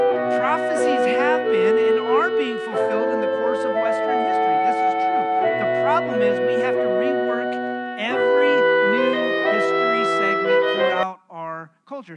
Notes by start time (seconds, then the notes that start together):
Already playing: C3 G4 B4
0.08 B2 B3 D#4 F#4
0.12 F#4 D#5
0.73 B3 D#4 F#4
0.78 F#4 B4
1.44 A4
2.72 A2 C4 E4 A4 C5
2.76 A4
3.75 E5
4.07 F#5
5.39 B2 B3 E4 F#4
5.43 B2 E5
6.05 B3 E4 F#4 B4
6.73 B2 B3 F#4 D#5
8.08 E3 B3 E4 G4
8.13 E3 B4
8.97 C5
9.13 D#5
9.41 B3 E4 G4
9.46 G4 E5
10.47 B4
10.64 D#5
10.75 F#3 C4 F#4
10.79 F#3 C5
10.97 D#5